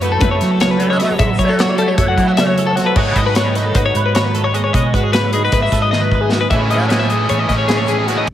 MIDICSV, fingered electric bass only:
0, 0, Header, 1, 2, 480
1, 0, Start_track
1, 0, Tempo, 393701
1, 1461, Time_signature, 9, 3, 24, 8
1, 10112, End_track
2, 0, Start_track
2, 0, Title_t, "Fingered electric bass"
2, 0, Program_c, 0, 33
2, 0, Note_on_c, 0, 42, 91
2, 222, Note_off_c, 0, 42, 0
2, 262, Note_on_c, 0, 42, 98
2, 487, Note_off_c, 0, 42, 0
2, 510, Note_on_c, 0, 54, 89
2, 1416, Note_off_c, 0, 54, 0
2, 1460, Note_on_c, 0, 45, 116
2, 1686, Note_off_c, 0, 45, 0
2, 1695, Note_on_c, 0, 54, 89
2, 2374, Note_off_c, 0, 54, 0
2, 2415, Note_on_c, 0, 42, 96
2, 2643, Note_off_c, 0, 42, 0
2, 2653, Note_on_c, 0, 54, 96
2, 3567, Note_off_c, 0, 54, 0
2, 3613, Note_on_c, 0, 44, 107
2, 3841, Note_off_c, 0, 44, 0
2, 3851, Note_on_c, 0, 44, 95
2, 4531, Note_off_c, 0, 44, 0
2, 4573, Note_on_c, 0, 44, 101
2, 4801, Note_off_c, 0, 44, 0
2, 4816, Note_on_c, 0, 44, 95
2, 5727, Note_off_c, 0, 44, 0
2, 5783, Note_on_c, 0, 47, 108
2, 6006, Note_off_c, 0, 47, 0
2, 6022, Note_on_c, 0, 44, 90
2, 6697, Note_off_c, 0, 44, 0
2, 6734, Note_on_c, 0, 44, 95
2, 6961, Note_off_c, 0, 44, 0
2, 6976, Note_on_c, 0, 44, 97
2, 7888, Note_off_c, 0, 44, 0
2, 7930, Note_on_c, 0, 45, 95
2, 8847, Note_off_c, 0, 45, 0
2, 8902, Note_on_c, 0, 45, 79
2, 9124, Note_off_c, 0, 45, 0
2, 9131, Note_on_c, 0, 45, 83
2, 10049, Note_off_c, 0, 45, 0
2, 10112, End_track
0, 0, End_of_file